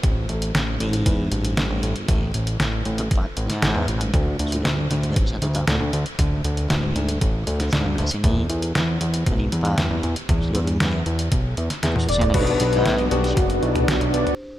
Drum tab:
CC |----------------|----------------|----------------|----------------|
HH |x-xxx-xxx-xxx-xx|x-xxx-xxx-xxx-xx|x-xxx-xxx-xxx-xx|x-xxx-xxx-xxx-xx|
SD |----o-------o---|----o------oo---|----o-------o---|----o------oo---|
T1 |----------------|----------------|----------------|----------------|
T2 |o---------------|o---------------|o---------------|o---------------|
BD |o-------o-------|o-------o-------|o-------o-------|o-------o-------|

CC |----------------|----------------|x---------------|
HH |x-xxx-xxx-xxx-xx|x-xxx-xxx-xxx-xx|xxxxxxxxxxxxxxxx|
SD |----o-------o---|----o------oo---|----o-------o---|
T1 |----------------|-------------o--|----------------|
T2 |o---------------|o--------------o|-----------o---o|
BD |o-------o-------|o-------o-------|o-------o-------|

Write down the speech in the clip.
Di tepatnya ham, sudah lebih dari satu tahun Pandemi COVID-19 ini menimpa seluruh dunia Khususnya negara kita, Indonesia.